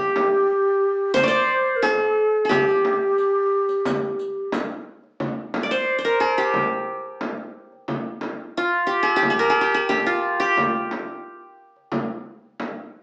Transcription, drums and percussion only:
0.16 darbuka tek medium
0.16 frame drum medium
0.50 darbuka ka soft
1.16 riq medium
1.16 frame drum medium
1.16 darbuka dum medium
1.50 darbuka ka soft
1.83 riq medium
1.83 darbuka tek medium
1.83 frame drum medium
2.51 riq medium
2.51 darbuka dum medium
2.51 frame drum medium
2.68 riq soft
2.84 darbuka tek medium
2.84 frame drum medium
3.18 riq soft
3.18 darbuka ka soft
3.69 riq soft
3.69 darbuka ka soft
3.85 riq medium
3.85 frame drum medium
3.85 darbuka dum medium
4.19 riq soft
4.19 darbuka ka soft
4.52 riq soft
4.52 darbuka tek medium
4.52 frame drum medium
5.04 darbuka ka soft
5.20 frame drum medium
5.20 darbuka dum medium
5.54 darbuka tek medium
5.54 frame drum medium
6.54 frame drum medium
6.54 darbuka dum medium
6.87 darbuka ka soft
7.21 darbuka tek medium
7.21 frame drum medium
7.72 darbuka ka soft
7.88 frame drum medium
7.88 darbuka dum medium
8.21 darbuka tek medium
8.21 frame drum medium
9.07 darbuka ka soft
9.23 frame drum medium
9.23 darbuka dum medium
9.57 darbuka ka soft
9.90 darbuka tek medium
9.90 frame drum medium
10.42 darbuka ka soft
10.57 frame drum medium
10.57 darbuka dum medium
10.91 darbuka tek medium
10.91 frame drum medium
11.76 darbuka ka soft
11.92 frame drum medium
11.92 darbuka dum medium
12.26 darbuka ka soft
12.60 darbuka tek medium
12.60 frame drum medium

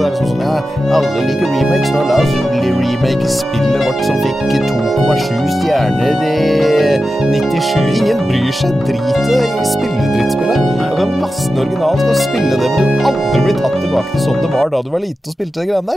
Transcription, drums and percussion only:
0.01 darbuka tek medium
0.10 darbuka tek soft
0.20 darbuka dum medium
0.30 darbuka tek soft
0.41 darbuka tek medium
0.51 darbuka tek soft
0.59 darbuka tek medium
0.68 darbuka tek soft
0.76 darbuka dum medium
1.00 darbuka tek medium
1.10 darbuka tek soft
1.18 darbuka tek medium
1.42 darbuka tek medium
1.61 darbuka dum medium
1.82 darbuka tek medium
1.91 darbuka tek soft
2.00 darbuka tek medium
2.17 darbuka dum loud
2.41 darbuka tek medium
2.50 darbuka tek soft
2.58 darbuka tek medium
2.83 darbuka tek medium
3.01 darbuka dum medium
3.22 darbuka tek medium
3.30 darbuka tek soft
3.39 darbuka tek medium
3.56 darbuka dum medium
3.81 darbuka tek medium
3.90 darbuka tek soft
4.00 darbuka tek medium
4.23 darbuka tek medium
4.41 darbuka dum medium
4.61 darbuka tek medium
4.70 darbuka tek soft
4.79 darbuka tek medium
4.97 darbuka dum medium
5.10 darbuka tek soft
5.21 darbuka tek medium
5.30 darbuka tek soft
5.38 darbuka tek medium
5.61 darbuka tek medium
5.70 darbuka tek soft
5.79 darbuka dum medium
5.90 darbuka tek soft
6.01 darbuka tek medium
6.10 darbuka tek soft
6.28 darbuka tek soft
6.37 darbuka dum medium
6.60 darbuka tek medium
6.69 darbuka tek soft
6.78 darbuka tek medium
7.02 darbuka tek medium
7.20 darbuka dum medium
7.40 darbuka tek medium
7.49 darbuka tek soft
7.58 darbuka tek medium
7.76 darbuka dum medium
8.00 darbuka tek medium
8.10 darbuka tek soft
8.19 darbuka tek medium
8.42 darbuka tek medium
8.60 darbuka dum medium
8.81 darbuka tek medium
8.91 darbuka tek soft
8.99 darbuka tek medium
9.16 darbuka dum medium
9.39 darbuka tek medium
9.58 darbuka tek medium
9.82 darbuka tek medium
9.99 darbuka dum medium
10.20 darbuka tek medium
10.30 darbuka tek soft
10.39 darbuka tek medium
10.55 darbuka dum loud
10.68 darbuka tek soft
10.80 darbuka tek medium
10.88 darbuka tek soft
10.97 darbuka tek medium
11.08 darbuka tek soft
11.20 darbuka tek medium
11.29 darbuka tek soft
11.38 darbuka dum medium
11.48 darbuka tek soft
11.58 darbuka tek medium
11.76 darbuka tek medium
11.85 darbuka tek soft
11.94 darbuka dum loud
12.17 darbuka tek medium
12.36 darbuka tek medium
12.59 darbuka tek medium
12.77 darbuka dum loud
12.98 darbuka tek medium
13.07 darbuka tek soft
13.15 darbuka tek medium
13.32 darbuka dum loud
13.55 darbuka tek medium
13.65 darbuka tek soft
13.73 darbuka tek medium
13.97 darbuka tek medium
14.14 darbuka dum medium
14.34 darbuka tek medium
14.43 darbuka tek soft
14.52 darbuka tek medium

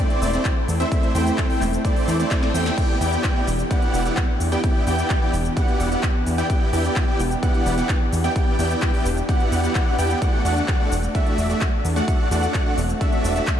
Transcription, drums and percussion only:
0.10 closed hi-hat soft
0.22 open hi-hat loud
0.22 shaker medium
0.33 closed hi-hat medium
0.33 shaker soft
0.45 kick loud
0.45 clap loud
0.45 closed hi-hat medium
0.45 shaker soft
0.68 open hi-hat loud
0.68 shaker medium
0.80 closed hi-hat medium
0.80 shaker soft
0.92 kick loud
0.92 closed hi-hat medium
0.92 shaker soft
1.03 closed hi-hat soft
1.15 open hi-hat loud
1.15 shaker medium
1.27 closed hi-hat medium
1.27 shaker soft
1.38 kick loud
1.38 clap loud
1.38 closed hi-hat medium
1.38 shaker soft
1.50 open hi-hat medium
1.61 clap soft
1.61 open hi-hat loud
1.61 shaker medium
1.73 closed hi-hat medium
1.73 shaker soft
1.85 kick loud
1.85 closed hi-hat medium
1.85 shaker soft
1.96 open hi-hat medium
2.08 open hi-hat loud
2.08 shaker medium
2.20 closed hi-hat medium
2.20 shaker soft
2.31 kick loud
2.31 snare medium
2.31 clap loud
2.31 closed hi-hat medium
2.31 shaker soft
2.43 snare medium
2.54 open hi-hat loud
2.54 shaker medium
2.66 snare medium
2.66 closed hi-hat medium
2.66 shaker soft
2.78 kick loud
2.78 closed hi-hat medium
2.78 crash medium
2.78 shaker soft
3.01 open hi-hat loud
3.01 shaker medium
3.13 closed hi-hat medium
3.13 shaker soft
3.24 kick loud
3.24 clap loud
3.24 closed hi-hat medium
3.24 shaker soft
3.47 open hi-hat loud
3.47 shaker medium
3.59 closed hi-hat medium
3.59 shaker soft
3.71 kick loud
3.71 closed hi-hat medium
3.71 shaker soft
3.82 closed hi-hat soft
3.94 open hi-hat loud
3.94 shaker medium
4.05 closed hi-hat medium
4.05 shaker soft
4.17 kick loud
4.17 clap loud
4.17 closed hi-hat medium
4.17 shaker soft
4.40 open hi-hat loud
4.40 shaker medium
4.52 closed hi-hat medium
4.52 shaker soft
4.64 kick loud
4.64 closed hi-hat medium
4.64 shaker soft
4.87 open hi-hat loud
4.87 shaker medium
4.98 closed hi-hat medium
4.98 shaker soft
5.10 kick loud
5.10 clap loud
5.10 closed hi-hat medium
5.10 shaker soft
5.33 open hi-hat loud
5.33 shaker medium
5.45 closed hi-hat medium
5.45 shaker soft
5.57 kick loud
5.57 closed hi-hat medium
5.57 shaker soft
5.68 closed hi-hat soft
5.80 open hi-hat loud
5.80 shaker medium
5.92 closed hi-hat medium
5.92 shaker soft
6.03 kick loud
6.03 clap loud
6.03 closed hi-hat medium
6.03 shaker soft
6.26 open hi-hat loud
6.26 shaker medium
6.38 closed hi-hat medium
6.38 shaker soft
6.50 kick loud
6.50 closed hi-hat medium
6.50 shaker soft
6.73 open hi-hat loud
6.73 shaker medium
6.85 closed hi-hat medium
6.85 shaker soft
6.96 kick loud
6.96 clap loud
6.96 closed hi-hat medium
6.96 shaker soft
7.20 open hi-hat loud
7.20 shaker medium
7.31 closed hi-hat soft
7.31 shaker soft
7.43 kick loud
7.43 closed hi-hat medium
7.43 shaker soft
7.54 closed hi-hat soft
7.66 open hi-hat loud
7.66 shaker medium
7.78 closed hi-hat medium
7.78 shaker soft
7.89 kick loud
7.89 clap loud
7.89 closed hi-hat medium
7.89 shaker soft
8.13 open hi-hat loud
8.13 shaker medium
8.24 closed hi-hat medium
8.24 shaker soft
8.36 kick loud
8.36 closed hi-hat medium
8.36 shaker soft
8.59 open hi-hat loud
8.59 shaker medium
8.71 closed hi-hat soft
8.71 shaker soft
8.82 kick loud
8.82 clap loud
8.82 closed hi-hat medium
8.82 shaker soft
8.94 open hi-hat medium
9.05 open hi-hat loud
9.05 shaker medium
9.17 closed hi-hat soft
9.17 shaker soft
9.29 kick loud
9.29 closed hi-hat medium
9.29 shaker soft
9.40 closed hi-hat soft
9.52 open hi-hat loud
9.52 shaker medium
9.64 closed hi-hat medium
9.64 shaker soft
9.75 kick loud
9.75 clap loud
9.75 closed hi-hat medium
9.75 shaker soft
9.98 open hi-hat loud
9.98 shaker medium
10.10 closed hi-hat medium
10.10 shaker soft
10.22 kick loud
10.22 closed hi-hat medium
10.22 shaker soft
10.45 open hi-hat loud
10.45 shaker medium
10.57 closed hi-hat medium
10.57 shaker soft
10.68 kick loud
10.68 clap loud
10.68 closed hi-hat medium
10.68 shaker soft
10.92 open hi-hat loud
10.92 shaker medium
11.03 closed hi-hat soft
11.03 shaker soft
11.15 kick loud
11.15 closed hi-hat medium
11.15 shaker soft
11.27 closed hi-hat soft
11.38 open hi-hat loud
11.38 shaker medium
11.50 closed hi-hat medium
11.50 shaker soft
11.61 kick loud
11.61 clap loud
11.61 closed hi-hat medium
11.61 shaker soft
11.85 open hi-hat loud
11.85 shaker medium
11.96 closed hi-hat medium
11.96 shaker soft
12.08 kick loud
12.08 closed hi-hat medium
12.08 shaker soft
12.31 open hi-hat loud
12.31 shaker medium
12.43 closed hi-hat medium
12.43 shaker soft
12.54 kick loud
12.54 clap loud
12.54 closed hi-hat medium
12.54 shaker soft
12.78 open hi-hat loud
12.78 shaker medium
12.89 closed hi-hat medium
12.89 shaker soft
13.01 kick loud
13.01 closed hi-hat medium
13.01 shaker soft
13.13 closed hi-hat soft
13.24 open hi-hat loud
13.24 shaker medium
13.36 closed hi-hat medium
13.36 shaker soft
13.47 kick loud
13.47 clap loud
13.47 closed hi-hat medium
13.47 shaker soft

